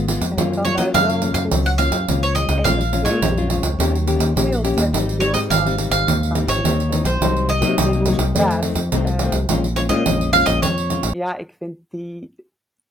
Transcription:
Already playing: fingered electric bass G#1, nylon-string guitar G#2
0.08 nylon-string guitar G#3 B3 F4, pandeiro
0.21 fingered electric bass F2, pandeiro
0.37 fingered electric bass F#2, nylon-string guitar F#3 A#3 C#4 F4, pandeiro
0.53 pandeiro
0.65 nylon-string guitar A#3 C#4 F4, mandolin C#5, pandeiro
0.78 fingered electric bass F#3, nylon-string guitar A#3 C#4 F4, mandolin D#5, pandeiro
0.94 fingered electric bass F#2, nylon-string guitar C#3, mandolin F5, pandeiro
1.09 nylon-string guitar A#3 C#4 F4, pandeiro
1.22 nylon-string guitar A#3 C#4 F4, pandeiro
1.34 fingered electric bass F#2, mandolin F5, pandeiro
1.51 fingered electric bass C#2, nylon-string guitar F#3, pandeiro
1.66 mandolin F#5, pandeiro
1.78 nylon-string guitar A#3 C#4 F4, mandolin F5, pandeiro
1.91 fingered electric bass F#2, pandeiro
2.08 fingered electric bass C#2, nylon-string guitar C#3 A#3 C#4 F4, pandeiro
2.23 mandolin C#5, pandeiro
2.35 mandolin D#5, pandeiro
2.48 fingered electric bass C#2, pandeiro
2.64 fingered electric bass A#1, nylon-string guitar A#2 G#3 C#4 F4, mandolin F5, pandeiro
2.81 pandeiro
2.92 nylon-string guitar G#3 C#4 F4, pandeiro
3.05 fingered electric bass A#2, nylon-string guitar G#3 C#4 F4, mandolin C#5, pandeiro
3.22 fingered electric bass A#1, nylon-string guitar F2, pandeiro
3.37 nylon-string guitar G#3 C#4 F4, pandeiro
3.50 nylon-string guitar G#3 C#4 F4, pandeiro
3.62 fingered electric bass C#2, pandeiro
3.79 fingered electric bass D#2, nylon-string guitar D#3 A#3 C#4 G4, pandeiro
3.95 pandeiro
4.07 nylon-string guitar A#3 C#4 G4, pandeiro
4.19 fingered electric bass D#2, pandeiro
4.36 fingered electric bass A#1, nylon-string guitar A#2 A#3 C#4 G4, pandeiro
4.52 pandeiro
4.64 nylon-string guitar A#3 C#4 G4, pandeiro
4.77 fingered electric bass D#2, pandeiro
4.93 fingered electric bass G#1, nylon-string guitar G#2 G3 C4 D#4, pandeiro
5.09 pandeiro
5.20 nylon-string guitar G3 C4 D#4, mandolin C#5, pandeiro
5.33 fingered electric bass G#2, nylon-string guitar G3 C4 D#4, mandolin D#5, pandeiro
5.50 fingered electric bass G#1, nylon-string guitar D#3, mandolin F5, pandeiro
5.66 nylon-string guitar G3 C4 D#4, pandeiro
5.78 nylon-string guitar G3 C4 D#4, pandeiro
5.91 fingered electric bass G#1, mandolin F5, pandeiro
6.07 fingered electric bass D#2, nylon-string guitar G#2, pandeiro
6.23 pandeiro
6.35 nylon-string guitar G3 C4 D#4, pandeiro
6.47 fingered electric bass G#1, mandolin C#5, pandeiro
6.64 fingered electric bass D#2, nylon-string guitar D#3 G3 C4 D#4, pandeiro
6.80 pandeiro
6.92 nylon-string guitar G3 C4 D#4, pandeiro
7.04 fingered electric bass B1, mandolin C5, pandeiro
7.21 fingered electric bass C2, nylon-string guitar C3 F#3 A#3 D#4, pandeiro
7.37 pandeiro
7.49 mandolin D#5, pandeiro
7.61 fingered electric bass C3, nylon-string guitar F#3 A#3 D#4, pandeiro
7.78 fingered electric bass C2, nylon-string guitar C3, pandeiro
7.93 nylon-string guitar F#3 A#3 D#4, pandeiro
8.06 nylon-string guitar F#3 A#3 D#4, pandeiro
8.18 fingered electric bass C2, pandeiro
8.35 fingered electric bass F2, nylon-string guitar F2 D#3 A3 C4, pandeiro
8.51 pandeiro
8.63 nylon-string guitar D#3 A3 C4, pandeiro
8.75 fingered electric bass F2, pandeiro
8.92 fingered electric bass C2, nylon-string guitar C3 D#3 A3 C4, pandeiro
9.07 pandeiro
9.19 nylon-string guitar D#3 A3 C4, pandeiro
9.32 fingered electric bass C2, pandeiro
9.49 fingered electric bass A#1, nylon-string guitar A#2 G#3 C#4 F4, pandeiro
9.64 pandeiro
9.76 nylon-string guitar G#3 C#4 F4, mandolin C#5, pandeiro
9.89 fingered electric bass A#2, nylon-string guitar G#3 C#4 F4, mandolin D#5, pandeiro
10.06 fingered electric bass A#1, nylon-string guitar F2, pandeiro
10.21 pandeiro
10.33 nylon-string guitar G#3 C#4 F4, mandolin F5, pandeiro
10.46 fingered electric bass A#1, mandolin D#5, pandeiro
10.62 fingered electric bass F2, nylon-string guitar A#2, mandolin C#5, pandeiro
10.78 pandeiro
10.90 nylon-string guitar G#3 C#4 F4, pandeiro
11.03 fingered electric bass A#1, pandeiro

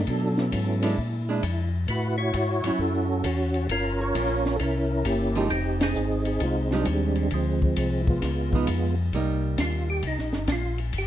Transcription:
0.07 tonewheel organ B2 F#3 D4 A4, kick, ride
0.32 tonewheel organ D4
0.37 tonewheel organ B3 E4, snare
0.41 tonewheel organ C#4
0.52 tonewheel organ G#2, kick, hi-hat pedal, ride
0.82 hollow-body jazz guitar G#3 D4 E4, ride
0.98 tonewheel organ A#2, kick
1.29 hollow-body jazz guitar G#3 D4 E4
1.43 tonewheel organ F2, kick, hi-hat pedal, ride
1.88 tonewheel organ A2 E4 F#4 B4, kick, ride
2.18 tonewheel organ E4 F#4 C#5
2.34 tonewheel organ G#2, kick, hi-hat pedal, ride
2.64 tonewheel organ G#2 C#5, hollow-body jazz guitar F#3 C#4 E4, ride
2.79 tonewheel organ F#2 C#4 F#4 A4, kick
3.24 tonewheel organ E2 C#4 F#4, kick, hi-hat pedal, ride
3.54 ride
3.69 tonewheel organ G1 C#4 F4 A#4, kick, ride
4.01 tonewheel organ F4 A#4 C#5
4.15 tonewheel organ A#1, hollow-body jazz guitar F3 A#3 C#4, kick, hi-hat pedal, ride
4.46 tonewheel organ C#5, snare
4.56 tonewheel organ A4 A#4, ride
4.60 tonewheel organ C2 C#4 E4, kick
5.05 tonewheel organ G1 A#3 E4 G4, kick, hi-hat pedal, ride
5.35 hollow-body jazz guitar F3 G#3 D#4 G4, ride
5.50 tonewheel organ F1 C4 D#4 G4, kick, ride
5.81 tonewheel organ C4 D#4 G#4, snare, ride
5.95 tonewheel organ G#1, hi-hat pedal
6.25 tonewheel organ G#4, ride
6.40 tonewheel organ C2 G#3 C4 F4, kick, ride
6.71 hollow-body jazz guitar F3 G#3 D#4 G4, tonewheel organ G3 G#3 D4, snare
6.85 tonewheel organ D#2, kick, hi-hat pedal, ride
7.16 ride
7.31 tonewheel organ D2 F3 G#3, kick, ride
7.35 tonewheel organ C4
7.62 kick
7.76 tonewheel organ C2, kick, hi-hat pedal, ride
8.00 tonewheel organ E4
8.07 tonewheel organ G#3 B3 F4, kick
8.22 tonewheel organ C#2, kick, snare, ride
8.53 hollow-body jazz guitar F3 B3 D#4, kick
8.67 tonewheel organ F2, kick, hi-hat pedal, ride
9.13 tonewheel organ C2, hollow-body jazz guitar G3 A#3 D#4, kick, ride
9.58 tonewheel organ D#2 F4, kick, snare, hi-hat pedal, ride
9.90 tonewheel organ G4
10.03 tonewheel organ C2, kick, ride
10.07 tonewheel organ D#4
10.19 tonewheel organ A#1, snare
10.33 tonewheel organ G1, snare
10.48 tonewheel organ A#1, kick, snare, hi-hat pedal, ride
10.52 tonewheel organ F4
10.78 ride
10.93 tonewheel organ G1, kick, ride
10.98 tonewheel organ G4

